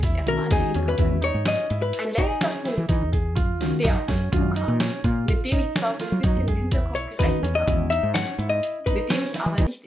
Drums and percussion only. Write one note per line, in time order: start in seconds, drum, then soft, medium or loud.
0.03 kick medium
0.03 closed hi-hat medium
0.27 closed hi-hat soft
0.51 kick loud
0.51 snare soft
0.51 closed hi-hat medium
0.74 closed hi-hat medium
0.98 kick medium
0.98 closed hi-hat medium
1.22 closed hi-hat medium
1.46 snare medium
1.46 closed hi-hat medium
1.70 closed hi-hat medium
1.93 closed hi-hat medium
2.18 kick medium
2.18 closed hi-hat medium
2.41 snare loud
2.41 closed hi-hat medium
2.65 snare soft
2.65 closed hi-hat medium
2.89 kick loud
2.89 closed hi-hat medium
3.13 kick medium
3.13 closed hi-hat medium
3.36 kick loud
3.36 closed hi-hat medium
3.61 snare soft
3.61 closed hi-hat medium
3.85 kick loud
3.85 snare soft
3.85 closed hi-hat medium
4.08 kick medium
4.08 snare soft
4.08 closed hi-hat soft
4.33 kick loud
4.33 closed hi-hat medium
4.56 closed hi-hat medium
4.80 snare loud
4.80 closed hi-hat medium
5.04 kick medium
5.04 closed hi-hat medium
5.28 kick loud
5.28 closed hi-hat medium
5.52 kick medium
5.52 closed hi-hat medium
5.76 snare loud
5.76 closed hi-hat medium
6.00 snare soft
6.00 closed hi-hat medium
6.23 kick loud
6.23 closed hi-hat medium
6.48 kick medium
6.48 closed hi-hat medium
6.71 kick loud
6.71 closed hi-hat medium
6.96 closed hi-hat medium
7.20 kick medium
7.20 closed hi-hat medium
7.44 closed hi-hat medium
7.68 kick loud
7.68 closed hi-hat medium
7.92 closed hi-hat medium
8.15 snare loud
8.15 closed hi-hat medium
8.39 closed hi-hat medium
8.63 closed hi-hat medium
8.87 kick medium
8.87 closed hi-hat medium
9.10 snare loud
9.10 closed hi-hat medium
9.34 snare soft
9.34 closed hi-hat medium
9.58 kick loud
9.58 closed hi-hat medium